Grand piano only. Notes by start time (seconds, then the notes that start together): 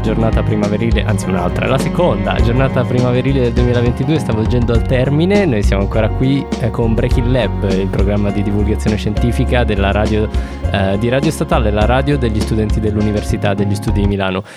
Already playing: G#3 F#4 C5
1.21 G#3 F#4 C5
2.38 G#3 F#4 C5
3.56 G#3 F#4 C5
3.86 F5
4.03 F#5
4.16 G#5
4.32 A#5
4.74 A#3 F#4 F5
5.92 A#3 F#4 F5
7.10 A#3 F#4 G#4
7.19 A#4
8.27 A#3 F#4 F5
9.16 C#4 C5 F5
10.63 C#4 C5 F5
11.80 C#4 C5 F5
12.98 C#4 C5 F5
13.28 F5
13.57 G#5
13.88 A#5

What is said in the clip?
giornata primaverile, anzi un'altra, la seconda giornata primaverile del 2022 sta volgendo al termine. Noi siamo ancora qui eh, con Breaking Lab, il programma di divulgazione scientifica della radio, eh, di Radio Statale, la radio degli studenti dell'Università degli Studi di Milano.